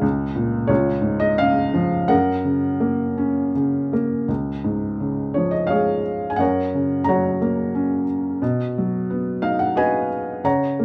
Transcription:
0.01 0.67 C#2 medium
0.36 0.69 A#2 soft
0.67 2.05 C#2 medium
0.67 1.71 F4 medium
0.67 1.17 C#5 medium
1.02 2.06 G#2 medium
1.20 1.39 D#5 medium
1.38 2.07 C#3 medium
1.38 2.11 F5 medium
1.74 2.08 F3 medium
2.08 4.25 F#2 medium
2.08 3.50 A#4 medium
2.08 3.50 F#5 medium
2.44 3.54 C#3 medium
2.80 3.92 A#3 medium
3.18 4.26 C#4 medium
3.55 4.27 C#3 medium
3.93 4.28 A#3 medium
4.28 6.35 C#2 soft
4.64 6.01 G#2 soft
5.00 6.36 C#3 soft
5.34 6.37 F3 soft
5.34 5.53 C#5 medium
5.51 5.70 D#5 medium
5.67 6.36 G#4 soft
5.67 6.36 C#5 soft
5.67 6.27 F5 medium
5.71 6.38 G#3 soft
6.30 6.38 G#5 medium
6.36 8.37 F#2 medium
6.36 7.37 A#4 medium
6.36 7.07 C#5 medium
6.36 7.02 F#5 medium
6.74 8.04 C#3 soft
7.04 8.02 A#5 medium
7.09 8.38 F#3 soft
7.09 8.04 C#5 medium
7.09 8.05 F#5 medium
7.42 8.39 A#3 medium
7.75 8.40 C#4 medium
8.42 10.40 B2 medium
8.78 10.07 F#3 soft
9.10 10.41 B3 medium
9.42 10.41 D#4 medium
9.42 9.58 F5 medium
9.59 9.77 F#5 medium
9.76 10.42 F#4 medium
9.76 10.41 B4 medium
9.76 10.41 D#5 medium
9.76 10.47 G#5 medium
10.44 10.85 C#3 medium
10.44 10.85 C#5 medium
10.44 10.85 F#5 medium
10.44 10.85 A#5 medium
10.79 10.85 A#3 soft

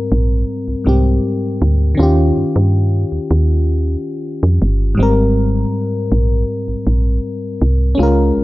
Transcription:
0.00 0.80 G#2 medium
0.00 0.82 G3 medium
0.00 0.83 C4 medium
0.00 0.84 A#4 medium
0.12 0.45 A#1 medium
0.68 0.75 C2 soft
0.84 1.20 C2 medium
0.84 1.98 G#2 medium
0.84 1.99 G3 medium
0.84 1.99 C4 medium
0.88 2.00 G4 medium
1.62 1.95 D2 loud
1.95 4.93 D#3 medium
1.95 4.94 C#4 medium
1.99 2.32 D#2 loud
1.99 4.95 F4 medium
1.99 4.97 G4 medium
2.37 2.44 G2 soft
2.56 3.05 G2 medium
3.12 3.19 D#2 soft
3.31 3.97 D#2 loud
4.43 4.59 F2 medium
4.62 4.95 G1 loud
4.95 7.93 G#2 medium
4.95 7.94 G3 medium
4.99 5.65 G#1 loud
4.99 7.95 C4 medium
4.99 7.97 A#4 medium
6.12 6.45 A#1 medium
6.68 6.75 A#1 soft
6.87 7.20 A#1 medium
7.62 7.95 C2 medium
7.95 8.43 G#3 medium
7.95 8.43 C#4 medium
7.99 8.32 C#2 loud
7.99 8.43 F4 medium
7.99 8.43 A#4 medium
8.37 8.43 A#1 soft

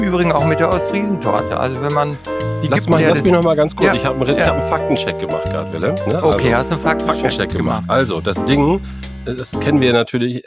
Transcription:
0.00 0.33 C2 medium
0.00 0.70 E4 medium
0.00 0.40 G4 medium
0.00 0.24 C5 medium
0.22 0.29 D5 medium
0.22 ride medium
0.37 1.35 G1 medium
0.37 snare soft
0.41 0.75 G4 medium
0.41 0.75 A#4 medium
0.41 0.72 E5 loud
0.71 kick medium
0.71 ride medium
0.76 0.90 G4 medium
0.76 1.37 A#4 medium
0.76 1.26 D5 medium
0.88 1.40 A#3 soft
0.88 1.40 D4 soft
0.88 1.40 E4 soft
0.88 1.41 G4 medium
0.88 hi-hat pedal medium
1.23 2.22 D#4 medium
1.23 1.74 A4 medium
1.23 1.76 C5 medium
1.23 ride soft
1.38 2.37 F1 medium
1.38 ride soft
1.75 1.91 A4 medium
1.89 1.99 B4 medium
1.89 hi-hat pedal medium
1.89 ride medium
2.24 2.90 D#4 medium
2.24 3.24 A4 medium
2.24 2.73 C5 medium
2.24 ride soft
2.40 3.22 A1 medium
2.40 ride medium
2.90 3.23 A3 medium
2.90 3.23 C4 medium
2.90 3.23 D#4 soft
2.90 3.24 G4 medium
2.90 hi-hat pedal medium
2.90 ride medium
3.25 3.40 G2 medium
3.41 4.40 C2 medium
3.41 ride medium
3.79 4.28 E4 medium
3.79 4.28 G4 medium
3.79 4.31 C5 medium
3.93 hi-hat pedal medium
3.93 ride medium
4.28 4.43 A#3 medium
4.28 4.43 D4 medium
4.28 4.43 E4 medium
4.28 4.43 G4 medium
4.28 4.45 D5 medium
4.28 ride soft
4.44 5.26 E2 medium
4.44 4.79 G4 medium
4.44 4.81 E5 loud
4.44 ride soft
4.48 4.79 A#4 medium
4.79 5.43 G4 medium
4.79 5.29 A#4 medium
4.79 5.32 D5 medium
4.95 hi-hat pedal soft
4.95 ride medium
5.29 6.28 A#4 medium
5.29 5.77 E5 medium
5.29 muted upright bass stroke soft
5.29 ride soft
5.45 6.27 G2 medium
5.45 ride medium
5.83 5.99 D5 medium
5.97 6.08 C5 medium
5.97 hi-hat pedal soft
5.97 ride soft
6.32 6.46 D2 medium
6.32 6.83 E4 soft
6.32 6.83 G4 medium
6.32 6.82 A#4 medium
6.32 kick medium
6.32 ride medium
6.47 7.45 C2 medium
6.83 7.47 A#3 medium
6.83 7.47 D4 medium
6.83 7.47 E4 medium
6.83 7.48 G4 medium
6.99 hi-hat pedal soft
6.99 ride medium
7.34 ride soft
7.49 8.48 F2 medium
7.49 ride medium
8.00 hi-hat pedal medium
8.00 ride medium
8.35 8.50 A3 medium
8.35 8.50 C4 medium
8.35 8.51 D#4 medium
8.35 8.51 G4 medium
8.35 ride soft
8.51 9.33 C2 medium
8.51 ride medium
9.03 hi-hat pedal medium
9.03 ride medium
9.37 muted upright bass stroke soft
9.37 ride soft
9.53 9.95 F#1 medium
9.53 9.85 A3 medium
9.53 9.85 C4 medium
9.53 9.86 D#4 soft
9.53 9.86 G#4 medium
9.53 ride medium

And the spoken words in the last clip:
Übrigen auch mit der Ostfriesentorte. Also wenn man die lass, mal, ja lass mich noch mal ganz kurz. Ja, ich habe ja. hab einen Faktencheck gemacht gerade, Willem. Ne? Okay, also, hast du einen Faktencheck, Faktencheck gemacht. gemacht. Also, das Ding, äh, das kennen wir natürlich